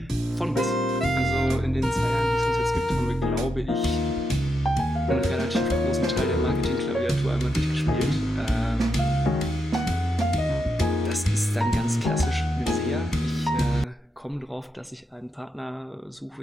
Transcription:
0.09 0.99 A#1 medium
0.09 open hi-hat soft
0.55 1.29 G3 medium
0.55 1.28 C4 medium
0.55 1.29 F4 medium
0.55 1.29 A#4 medium
0.55 0.97 C5 medium
0.55 closed hi-hat soft
0.89 open hi-hat soft
1.01 1.78 F1 medium
1.01 1.06 E5 medium
1.01 open hi-hat soft
1.05 1.51 F5 loud
1.50 cross-stick medium
1.50 closed hi-hat medium
1.82 1.95 B1 medium
1.82 3.34 A#4 loud
1.82 open hi-hat soft
1.96 2.71 A#1 medium
1.96 open hi-hat soft
2.43 closed hi-hat soft
2.75 2.89 F2 medium
2.75 open hi-hat soft
2.90 3.64 F1 medium
2.90 open hi-hat soft
3.22 3.35 F3 medium
3.22 3.35 A#3 medium
3.22 3.36 D#4 medium
3.22 3.36 G#4 medium
3.37 cross-stick medium
3.37 closed hi-hat medium
3.68 4.27 F3 medium
3.68 4.27 A#3 medium
3.68 4.27 D#4 medium
3.68 4.27 F4 medium
3.68 muted upright bass stroke soft
3.83 4.13 D#2 medium
3.83 ride medium
4.15 muted upright bass stroke soft
4.30 4.75 C#2 medium
4.30 hi-hat pedal medium
4.30 ride medium
4.66 4.78 G5 medium
4.76 5.21 D#2 medium
4.76 4.93 G#5 medium
4.76 ride medium
4.95 5.09 F5 medium
5.08 5.21 F#3 medium
5.08 5.22 C4 medium
5.08 5.22 F4 medium
5.08 5.22 A#4 medium
5.08 5.24 C#5 medium
5.23 5.68 F2 medium
5.23 5.55 A#4 medium
5.23 hi-hat pedal soft
5.23 ride medium
5.39 snare soft
5.54 6.13 F3 medium
5.54 6.13 A#3 medium
5.54 6.13 D#4 medium
5.54 6.13 F4 medium
5.54 5.69 C5 medium
5.54 snare soft
5.69 6.14 D#2 medium
5.69 6.01 C#5 medium
5.69 ride medium
6.02 6.16 C5 medium
6.02 snare medium
6.16 6.32 F#2 medium
6.16 6.44 F#3 medium
6.16 6.45 B3 medium
6.16 6.45 E4 medium
6.16 6.45 A4 medium
6.16 6.49 A#4 medium
6.16 hi-hat pedal medium
6.16 ride medium
6.32 6.46 D#2 medium
6.47 6.61 C#2 medium
6.47 6.88 F3 medium
6.47 6.88 A#3 medium
6.47 6.88 D#4 medium
6.47 6.88 G#4 medium
6.63 7.08 F2 medium
6.63 6.94 A#4 medium
6.63 ride medium
6.95 7.03 C#5 medium
7.09 7.54 C#2 medium
7.09 hi-hat pedal medium
7.09 ride medium
7.41 ride soft
7.55 8.00 D#2 medium
7.55 ride medium
7.87 8.00 F3 medium
7.87 8.01 A#3 medium
7.87 8.01 D#4 medium
7.87 8.01 G#4 medium
7.87 kick soft
8.01 8.46 G#1 medium
8.01 hi-hat pedal medium
8.01 ride medium
8.48 8.93 A#1 medium
8.48 ride medium
8.79 snare soft
8.94 9.39 C#2 medium
8.94 hi-hat pedal medium
8.94 ride medium
8.99 9.71 F5 medium
9.26 9.39 D#3 medium
9.26 9.39 G#3 medium
9.26 9.39 C#4 medium
9.26 9.39 F#4 medium
9.41 9.86 D#2 medium
9.41 ride medium
9.72 10.17 F#5 medium
9.72 snare soft
9.86 10.32 F2 medium
9.86 hi-hat pedal soft
9.86 ride medium
10.18 10.34 F5 loud
10.18 snare soft
10.18 ride soft
10.33 10.49 D#2 medium
10.33 ride medium
10.38 10.79 D#5 medium
10.49 10.64 C#2 medium
10.65 10.78 A#1 medium
10.79 11.24 F2 medium
10.79 11.08 F3 medium
10.79 11.09 A#3 medium
10.79 11.09 D#4 medium
10.79 11.09 G#4 medium
10.79 hi-hat pedal medium
10.79 ride medium
10.83 11.56 G#5 medium
11.11 ride soft
11.25 11.71 G#2 medium
11.25 ride medium
11.61 12.03 A#5 loud
11.72 12.02 A#2 medium
11.72 hi-hat pedal medium
11.72 ride medium
12.04 12.18 D#3 medium
12.04 12.18 G#3 medium
12.04 12.18 C#4 medium
12.04 12.18 F#4 medium
12.04 12.20 G#5 medium
12.04 muted upright bass stroke soft
12.18 12.64 D#2 medium
12.18 ride medium
12.23 12.64 F#5 medium
12.66 13.11 F2 medium
12.66 12.94 F3 medium
12.66 12.95 A#3 medium
12.66 12.95 D#4 medium
12.66 12.94 G#4 medium
12.66 13.42 G#5 medium
12.66 hi-hat pedal medium
12.66 ride medium
13.12 13.57 D#2 medium
13.12 ride medium
13.46 13.84 A#5 loud
13.58 13.84 C#2 loud
13.58 hi-hat pedal medium
13.58 ride medium

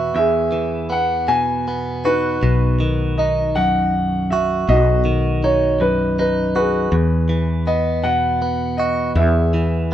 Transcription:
0.00 0.13 E2 medium
0.00 0.11 E3 medium
0.00 0.89 B3 medium
0.00 0.18 F#4 medium
0.00 0.14 E5 medium
0.15 2.42 E2 medium
0.15 1.26 G#4 medium
0.15 0.93 E5 medium
0.52 2.37 E3 medium
0.90 1.67 B3 soft
0.90 1.27 F#5 medium
1.28 2.37 B2 medium
1.28 2.06 G#5 medium
1.68 3.19 B3 medium
2.05 3.15 D#4 soft
2.05 4.32 F#4 medium
2.05 3.21 B4 medium
2.42 4.64 B1 medium
2.42 2.80 B2 medium
2.80 4.64 D#3 medium
3.17 3.94 D#4 soft
3.17 3.53 D#5 medium
3.55 4.64 F#2 medium
3.55 4.33 F#5 medium
4.30 6.55 F#4 medium
4.30 4.69 E5 medium
4.68 6.88 B1 medium
4.68 5.06 B2 medium
4.68 5.78 F#4 medium
4.68 5.45 D#5 medium
5.05 6.87 D#3 medium
5.44 6.18 D#4 soft
5.44 5.78 C#5 medium
5.80 6.87 F#2 medium
5.80 6.15 B4 medium
6.19 6.88 D#4 medium
6.19 6.53 B4 medium
6.55 6.95 F#4 medium
6.55 7.64 G#4 medium
6.55 7.70 B4 medium
6.92 9.12 E2 medium
6.92 9.16 E2 medium
7.29 9.54 E3 medium
7.67 8.41 B3 medium
7.67 8.05 D#5 medium
8.03 9.12 B2 medium
8.03 8.81 F#5 medium
8.42 9.91 B3 medium
8.77 9.12 F#4 medium
8.77 9.17 D#5 medium
9.15 9.93 E2 medium
9.15 9.93 G#4 medium
9.15 9.93 E5 medium
9.54 9.93 E3 medium

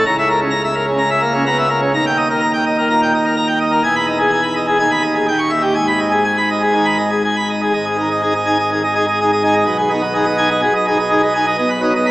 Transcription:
0.06 0.97 C#1 loud
0.06 0.97 C#2 medium
0.06 0.16 A#5 loud
0.19 0.28 E5 medium
0.30 0.39 A#4 medium
0.42 0.51 C#3 medium
0.51 0.62 A#5 medium
0.64 0.74 E5 medium
0.75 0.85 A#4 medium
0.88 0.98 C#3 medium
0.98 1.91 C#1 medium
0.98 1.91 C#2 medium
0.98 1.09 A#5 medium
1.10 1.21 E5 medium
1.22 1.43 A#3 medium
1.22 1.33 A#4 medium
1.34 1.45 C#3 medium
1.46 1.67 B3 medium
1.46 1.57 A#5 medium
1.58 1.69 E5 medium
1.70 1.80 A#4 medium
1.82 1.92 C#3 medium
1.94 3.80 D#1 medium
1.94 3.80 D#2 medium
1.94 2.05 A#5 loud
2.06 2.17 G5 medium
2.17 2.28 D#5 medium
2.30 2.41 A#4 medium
2.41 2.52 A#5 medium
2.54 2.64 G5 medium
2.66 2.76 D#5 medium
2.78 2.88 A#4 medium
2.90 3.11 A#2 medium
2.90 3.00 A#5 medium
3.03 3.12 G5 medium
3.14 3.24 D#5 medium
3.25 3.35 A#4 medium
3.36 3.47 A#5 medium
3.47 3.59 G5 medium
3.60 3.71 D#5 medium
3.72 3.82 A#4 medium
3.84 4.77 E1 medium
3.84 4.77 E2 medium
3.84 3.95 G#5 medium
3.96 4.07 B5 medium
4.07 4.18 D#5 medium
4.20 4.31 G#4 medium
4.31 4.42 G#5 medium
4.43 4.54 B5 medium
4.56 4.66 D#5 medium
4.67 4.78 G#4 medium
4.79 5.26 D#1 medium
4.79 5.26 D#2 medium
4.79 4.90 G#5 medium
4.91 5.02 B5 medium
5.02 5.14 D#5 medium
5.15 5.26 G#4 medium
5.28 5.75 D#1 medium
5.28 5.76 D#2 medium
5.28 5.39 G5 medium
5.38 5.50 C#6 medium
5.50 5.62 E5 medium
5.62 5.74 G4 medium
5.75 7.70 G#1 medium
5.75 7.69 G#2 medium
5.75 5.87 G#5 medium
5.88 5.99 B5 medium
5.99 6.11 D#5 medium
6.11 6.23 G#4 medium
6.24 6.36 G#5 medium
6.37 6.49 B5 medium
6.50 6.61 D#5 medium
6.62 6.73 G#4 medium
6.73 6.97 D#3 medium
6.73 6.85 G#5 medium
6.85 6.97 B5 medium
6.98 7.10 D#5 medium
7.10 7.22 G#4 medium
7.24 7.35 G#5 medium
7.36 7.48 B5 medium
7.49 7.61 D#5 medium
7.62 7.73 G#4 medium
7.73 9.62 G#1 medium
7.73 9.62 G#2 medium
7.73 7.85 D#5 medium
7.85 7.97 G#4 medium
7.97 8.09 D#3 medium
7.97 8.09 D#4 medium
8.11 8.22 D#5 medium
8.22 8.33 D#4 medium
8.22 8.33 G#4 medium
8.34 8.46 D#5 medium
8.46 8.57 D#4 medium
8.46 8.58 G#5 medium
8.59 8.70 D#5 medium
8.72 8.82 D#3 medium
8.72 8.82 G#4 medium
8.84 8.94 D#5 medium
8.95 9.06 D#4 medium
8.95 9.06 G#4 medium
9.08 9.18 D#5 medium
9.21 9.31 D#4 medium
9.21 9.31 G#4 medium
9.32 9.42 D#5 medium
9.44 9.54 D#4 medium
9.44 9.54 G#5 medium
9.54 9.64 D#5 medium
9.66 10.60 B1 medium
9.66 10.60 B2 medium
9.66 9.77 D#5 medium
9.78 9.89 G#4 medium
9.90 10.01 B3 medium
9.90 10.01 D#4 medium
10.02 10.13 D#5 medium
10.14 10.25 D#4 medium
10.14 10.25 G#4 medium
10.25 10.37 D#5 medium
10.38 10.49 D#4 medium
10.38 10.49 G#5 medium
10.50 10.61 D#5 medium
10.62 11.55 B1 medium
10.62 11.55 B2 medium
10.62 10.73 G#4 medium
10.75 10.86 D#5 medium
10.87 10.98 D#4 medium
10.87 10.97 G#4 medium
10.99 11.10 D#5 medium
11.10 11.21 D#4 medium
11.10 11.21 G#4 medium
11.23 11.33 D#5 medium
11.35 11.45 D#4 medium
11.35 11.45 G#5 medium
11.46 11.56 D#5 medium
11.58 12.10 B1 medium
11.58 12.10 B2 medium
11.58 11.69 D#5 medium
11.70 11.81 B4 medium
11.82 11.93 F#3 medium
11.82 11.93 D#4 medium
11.95 12.05 D#5 medium
12.06 12.10 D#4 medium
12.06 12.10 B4 medium

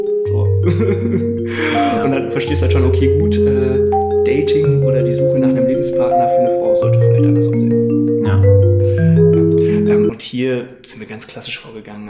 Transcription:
0.00 0.24 F3 medium
0.00 0.19 G4 soft
0.07 0.26 G#4 soft
0.25 2.44 G2 medium
0.45 0.75 A#4 soft
0.63 0.93 F4 soft
0.82 1.12 A#4 soft
1.01 1.31 A#3 soft
1.20 1.50 A#4 medium
1.39 1.68 F4 soft
1.57 1.87 A#4 soft
1.75 2.05 F5 medium
1.94 2.24 A#4 medium
2.13 2.42 F4 soft
2.31 2.49 A#4 medium
2.47 4.61 F2 medium
2.67 2.96 G#4 medium
2.85 3.14 G4 medium
3.02 3.32 G#4 medium
3.20 3.50 G#3 medium
3.37 3.68 G#4 medium
3.56 3.86 G4 medium
3.74 4.04 G#4 medium
3.92 4.22 G5 medium
4.11 4.40 G#4 medium
4.29 4.58 G4 medium
4.47 4.65 G#4 medium
4.64 6.79 C#3 medium
4.82 5.12 C5 medium
5.00 5.30 F4 medium
5.18 5.49 C5 medium
5.37 5.68 C4 medium
5.57 5.86 C5 medium
5.75 6.04 F4 medium
5.93 6.23 C5 medium
6.11 6.40 F5 medium
6.30 6.59 C5 medium
6.47 6.76 F4 medium
6.65 6.83 C5 medium
6.82 8.21 A#2 medium
7.01 7.30 A#4 medium
7.18 7.47 D4 medium
7.36 7.65 A#4 medium
7.53 7.82 A#3 medium
7.71 8.00 A#4 medium
7.90 8.19 D4 medium
8.08 8.26 A#4 medium
8.25 8.95 G2 medium
8.43 8.72 B4 medium
8.63 8.91 F4 medium
8.80 8.98 B4 medium
8.98 10.10 E3 medium
9.16 9.44 G#4 medium
9.33 9.61 E4 medium
9.52 9.79 G#4 medium
9.69 9.97 G#3 medium
9.86 10.10 G#4 medium
10.04 10.10 E4 medium

